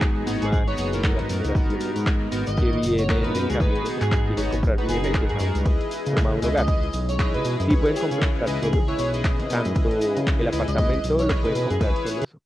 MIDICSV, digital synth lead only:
0, 0, Header, 1, 2, 480
1, 0, Start_track
1, 0, Key_signature, 5, "minor"
1, 0, Tempo, 512821
1, 1453, Time_signature, 4, 2, 24, 8
1, 11466, End_track
2, 0, Start_track
2, 0, Title_t, "Digital synth lead"
2, 0, Program_c, 0, 84
2, 394, Note_on_c, 0, 68, 93
2, 590, Note_off_c, 0, 68, 0
2, 634, Note_on_c, 0, 73, 94
2, 697, Note_off_c, 0, 73, 0
2, 731, Note_on_c, 0, 73, 77
2, 823, Note_off_c, 0, 73, 0
2, 2314, Note_on_c, 0, 75, 93
2, 2652, Note_off_c, 0, 75, 0
2, 2793, Note_on_c, 0, 73, 96
2, 2990, Note_off_c, 0, 73, 0
2, 3034, Note_on_c, 0, 71, 93
2, 3231, Note_off_c, 0, 71, 0
2, 3273, Note_on_c, 0, 68, 89
2, 3352, Note_off_c, 0, 68, 0
2, 3371, Note_on_c, 0, 71, 98
2, 3582, Note_off_c, 0, 71, 0
2, 3753, Note_on_c, 0, 68, 96
2, 3817, Note_off_c, 0, 68, 0
2, 3851, Note_on_c, 0, 68, 75
2, 3942, Note_off_c, 0, 68, 0
2, 4571, Note_on_c, 0, 68, 94
2, 4782, Note_off_c, 0, 68, 0
2, 4953, Note_on_c, 0, 68, 90
2, 5017, Note_off_c, 0, 68, 0
2, 5050, Note_on_c, 0, 68, 81
2, 5142, Note_off_c, 0, 68, 0
2, 6153, Note_on_c, 0, 75, 93
2, 6492, Note_off_c, 0, 75, 0
2, 6635, Note_on_c, 0, 73, 95
2, 6831, Note_off_c, 0, 73, 0
2, 6874, Note_on_c, 0, 71, 96
2, 7070, Note_off_c, 0, 71, 0
2, 7453, Note_on_c, 0, 68, 92
2, 7662, Note_off_c, 0, 68, 0
2, 8073, Note_on_c, 0, 68, 90
2, 8270, Note_off_c, 0, 68, 0
2, 8313, Note_on_c, 0, 73, 91
2, 8377, Note_off_c, 0, 73, 0
2, 8412, Note_on_c, 0, 73, 81
2, 8503, Note_off_c, 0, 73, 0
2, 9996, Note_on_c, 0, 75, 96
2, 10333, Note_off_c, 0, 75, 0
2, 10473, Note_on_c, 0, 73, 97
2, 10670, Note_off_c, 0, 73, 0
2, 10713, Note_on_c, 0, 71, 95
2, 10910, Note_off_c, 0, 71, 0
2, 10952, Note_on_c, 0, 68, 89
2, 11032, Note_off_c, 0, 68, 0
2, 11051, Note_on_c, 0, 71, 96
2, 11262, Note_off_c, 0, 71, 0
2, 11433, Note_on_c, 0, 68, 88
2, 11466, Note_off_c, 0, 68, 0
2, 11466, End_track
0, 0, End_of_file